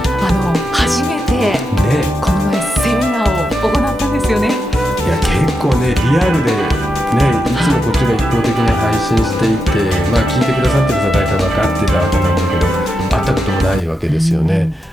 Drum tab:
HH |x-xx-xxxx-xx--xx|xxxx--oxxxxx--xx|x-xx-xoxx-xx--ox|x-xx--oxxxxx-xxx|
SD |-o--o----o-oo---|----o-------oo--|----o----o--o---|----o-------o---|
BD |o-o---o---o---o-|--o---o---o---o-|--o---o---o---o-|o-o---o---o-----|

HH |xxxx--oxxxxx--xx|xxxx--oxxxxx-xxx|xxxx--oxx-xx--ox|
SD |----o------oo---|-o--o------oo---|-o--o----o--oo--|
BD |o-o---o---o---o-|--o---o---o-----|o-o---o---o---o-|